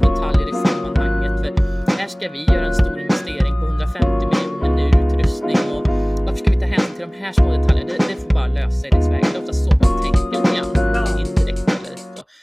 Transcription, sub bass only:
X:1
M:4/4
L:1/16
Q:"Swing 16ths" 1/4=98
K:Ebm
V:1 name="Sub bass" clef=bass
E,,,3 z2 A,,, A,,,4 G,,,2 z4 | E,,,3 z2 B,,, B,,,4 A,,,2 z2 D,,2- | D,,3 z2 A,,, A,,,4 C,,2 z4 | D,,3 z2 C,, C,,4 E,,2 z2 D,,2 |
E,,,3 z2 A,,, A,,,4 G,,,2 z4 |]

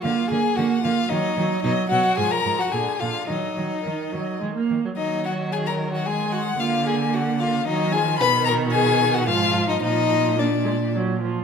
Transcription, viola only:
X:1
M:3/4
L:1/16
Q:1/4=111
K:Ebm
V:1 name="Viola" clef=bass
B,2 B,2 B,2 B,2 G,2 G,2 | ^F,2 F,2 =F,2 F,2 =D,2 D,2 | G,2 G,2 E,2 G,2 A, B,2 G, | G,8 A,4 |
B,8 G,2 F,2 | ^D,8 F,4 | F,4 B,2 A,2 G,2 F,2 |]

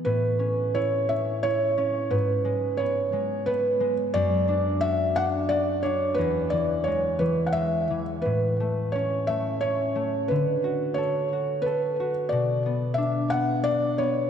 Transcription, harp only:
X:1
M:3/4
L:1/8
Q:1/4=88
K:A
V:1 name="Harp"
A,, C E C E C | G,, G, B, G, B, G, | F,, D F D F D | E,, E, G, E, G, E, |
A,, A, C A, C A, | D, F A F A F | B,, B, D B, D B, |]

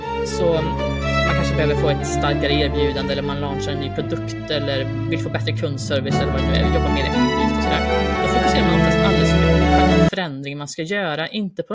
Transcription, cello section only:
X:1
M:4/4
L:1/8
Q:1/4=119
K:Aphr
V:1 name="Cello section" clef=bass
_D,8 | D,4 G,,4 | A,,2 A,, ^C, C, A,, A,, G,, | [K:D] F, E, F, A, B, A, F, G, |
F,2 E,4 F, E, |]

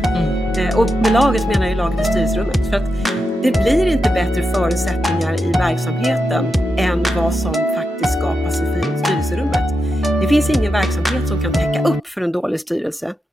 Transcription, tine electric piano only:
X:1
M:4/4
L:1/8
Q:"Swing 16ths" 1/4=60
K:F#m
V:1 name="Tine electric piano"
[A,EFG^Bc]6 [^A,EFGc]2 | [B,EFAc]4- [B,EFAc] [B,EFAe]3 | [DEFAd]8 |]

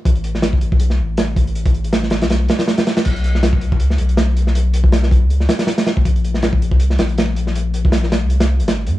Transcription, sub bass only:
X:1
M:4/4
L:1/16
Q:"Swing 16ths" 1/4=160
K:A
V:1 name="Sub bass" clef=bass
A,,,6- A,,, B,,,3 A,,,6- | A,,,6- A,,, B,,,3 z6 | B,,,6- B,,, C,,3 B,,,6- | B,,,6- B,,, C,,3 z6 |
^A,,,6- A,,, ^B,,,3 A,,,6- | ^A,,,6- A,,, ^B,,,4 G,,,3 =G,,2 |]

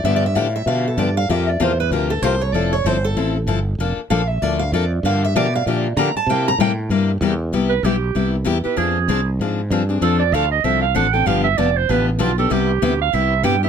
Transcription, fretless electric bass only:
X:1
M:4/4
L:1/8
Q:"Swing" 1/4=192
K:Cmix
V:1 name="Fretless electric bass" clef=bass
G,,2 A,,2 =B,,2 G,,2 | F,,2 E,,2 D,,2 C,,2 | F,,,2 G,,,2 A,,,2 G,,,2 | F,,, z B,,,2 D,,2 F,,2 |
G,,2 =B,,2 _B,,2 D, z | C,2 A,,2 G,,2 E,,2 | [K:C] C,,2 B,,,2 C,,2 E,, z | F,,2 C,,2 _A,,2 G,,2 |
F,,2 D,,2 C,,2 A,,,2 | G,,,2 F,,,2 A,,,2 B,,,2 | C,,2 D,,2 C,,2 G,,2 |]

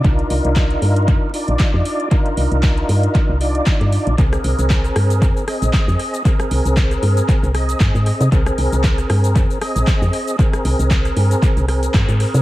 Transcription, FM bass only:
X:1
M:4/4
L:1/16
Q:"Swing 16ths" 1/4=116
K:Ablyd
V:1 name="FM bass" clef=bass
C,, z C,, C,,2 z G,,2 F,, z2 B,,, z F,, z2 | z2 C,, C,,2 z G,, z2 C,,2 z2 G,, z B,,, | C,, z C,, C,,2 z G,,2 F,, z2 B,,, z F,, z2 | z2 C,, C,,2 z G,, z2 C,,2 z G,, A,, z C, |
C,, z C,, C,,2 z G,,2 F,, z2 B,,, z F,, z2 | z2 C,, C,,2 z G,, z2 C,,2 z G,, A,, z C, |]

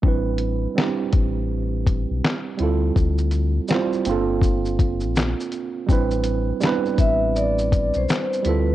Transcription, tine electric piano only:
X:1
M:4/4
L:1/8
Q:"Swing 16ths" 1/4=82
K:Am
V:1 name="Tine electric piano"
[G,CDEB]2 [G,CDEG]3 z2 [G,CEFA]- | [G,CEFA] z [G,CEFc] [_B,CDFA]3 z2 | [G,CDEB]2 [G,B,CDEB]3 z2 [G,CEFA] |]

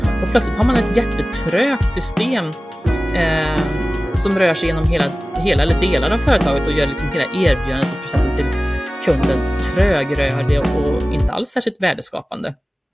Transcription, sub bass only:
X:1
M:4/4
L:1/16
Q:"Swing 16ths" 1/4=85
K:Bbphr
V:1 name="Sub bass" clef=bass
B,,,3 A,,,4 G,,, z2 F,,,2 z4 | A,,,3 A,,,4 B,,, z2 A,,,2 z2 F,,,2 | B,,,3 A,,,4 G,,, z2 F,,,2 z2 =B,,,2- | =B,,,2 z B,,,4 ^C,, z B,,, =B,,2 B,,, B,,, B,,,2 |]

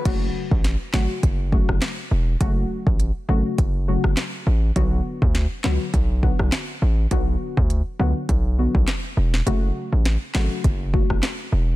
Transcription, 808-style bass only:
X:1
M:4/4
L:1/16
Q:"Swing 16ths" 1/4=102
K:F#m
V:1 name="808-style bass" clef=bass
F,,,2 z A,,,2 z G,,, z F,,,3 F,,, z2 E,,,2 | F,,,2 z A,,,2 z G,,, z F,,,3 F,,, z2 A,,,2 | B,,,2 z D,,2 z C,, z B,,,3 B,,, z2 A,,,2 | B,,,2 z D,,2 z C,, z B,,,3 B,,, z2 E,,,2 |
F,,,2 z A,,,2 z G,,, z F,,,3 F,,, z2 E,,,2 |]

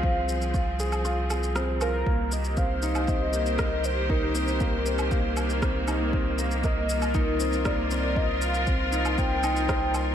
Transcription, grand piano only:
X:1
M:4/4
L:1/8
Q:1/4=118
K:Cm
V:1 name="Grand piano"
C z F A F A C F | B, z C E C B, B z | E C B, C B, z C E | C B, B z E C B, C |
B, z C E C E c z |]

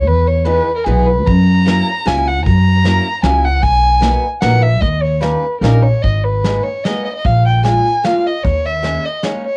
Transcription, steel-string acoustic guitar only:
X:1
M:3/4
L:1/8
Q:"Swing" 1/4=150
K:D#phr
V:1 name="Steel-string acoustic guitar"
z2 [E,G,B,D] z [E,G,B,D] z | z2 [F,A,CE] z [F,A,CE] z | z2 [F,A,CE] z [F,A,CE] z | z2 [F,A,B,D] z [F,A,B,D] z |
z2 [=G,A,CD] z [G,A,CD] z | [K:G#m] z2 [G,A,B,D] z [G,A,B,D] z | z2 [G,A,=D^E] z [G,A,DE] z | z2 [G,A,CD] z [G,A,CD] z |]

